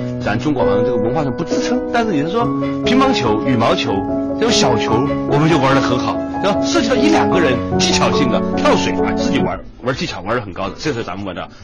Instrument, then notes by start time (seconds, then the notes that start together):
upright piano
Already playing: B2 C#5
0.60 B3 B4
1.51 B3 D#4
2.40 C#3 C#6
2.61 C#5
2.83 G#3 E5
3.03 G#5
3.25 C#4 C#6
3.45 C#5
3.66 E5
3.88 G#5
4.08 C#4 E5
4.29 C#5
4.48 G#3 E5
4.68 G#5
4.88 C#3 C#6
5.09 C#5
5.28 E3 E5
5.50 G#5
5.70 C#4 C#6
5.91 C#5
6.13 E5
6.34 G#5
6.53 C#4 E5
6.75 C#5
6.95 G#3 E5
7.13 G#5
7.31 F#2 C#6
7.51 C#5
7.71 F#3 F#5
7.92 A5
8.12 A3 C#6
8.34 C#5
8.53 C#4 F#5
8.75 A5
8.98 A3 F#5
9.19 C#5
9.39 F#3 F#5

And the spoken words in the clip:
咱中国好像这个文化上不支撑，但是你是说乒乓球、羽毛球这种小球，我们就玩得很好。然后涉及到一两个人技巧性的跳水啊，自己玩玩技巧玩的很高的，这是咱们玩的